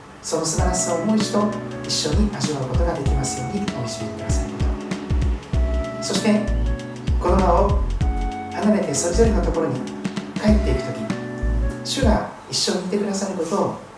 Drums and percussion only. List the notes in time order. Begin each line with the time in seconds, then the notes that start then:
0.58 kick, closed hi-hat
0.79 closed hi-hat
0.89 closed hi-hat
1.09 closed hi-hat
1.20 snare, closed hi-hat
1.40 closed hi-hat
1.52 closed hi-hat
1.71 closed hi-hat
1.84 closed hi-hat
2.01 closed hi-hat
2.12 kick, closed hi-hat
2.33 closed hi-hat
2.44 snare, closed hi-hat
2.62 closed hi-hat
2.74 kick, closed hi-hat
2.95 closed hi-hat
3.06 kick, closed hi-hat
3.26 closed hi-hat
3.37 closed hi-hat
3.57 closed hi-hat
3.68 snare, closed hi-hat
3.88 closed hi-hat
4.00 closed hi-hat
4.19 closed hi-hat
4.30 kick, closed hi-hat
4.49 closed hi-hat
4.60 kick, closed hi-hat
4.81 closed hi-hat
4.91 snare, closed hi-hat
5.10 kick, closed hi-hat
5.22 kick, closed hi-hat
5.43 closed hi-hat
5.53 kick, closed hi-hat
5.74 closed hi-hat
5.84 closed hi-hat
6.04 closed hi-hat
6.15 snare, closed hi-hat
6.35 closed hi-hat
6.47 closed hi-hat
6.66 closed hi-hat
6.79 closed hi-hat
6.96 closed hi-hat
7.07 kick, closed hi-hat
7.28 closed hi-hat
7.39 snare, closed hi-hat
7.57 closed hi-hat
7.69 kick, closed hi-hat
7.90 closed hi-hat
8.01 kick, closed hi-hat
8.21 closed hi-hat
8.32 closed hi-hat
8.52 closed hi-hat
8.62 closed hi-hat
8.83 closed hi-hat
8.95 closed hi-hat
9.13 closed hi-hat
9.24 kick, closed hi-hat
9.43 closed hi-hat
9.54 closed hi-hat
9.75 closed hi-hat
9.87 closed hi-hat
10.04 snare, closed hi-hat
10.16 snare, closed hi-hat
10.36 snare, closed hi-hat
10.48 kick, crash
11.10 snare
12.03 kick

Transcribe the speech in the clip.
その素晴らしさをもう一度一緒に味わうことができますようにお導きくださること。そしてこの場を離れてそれぞれのところに帰っていく時主が一緒にいてくださることを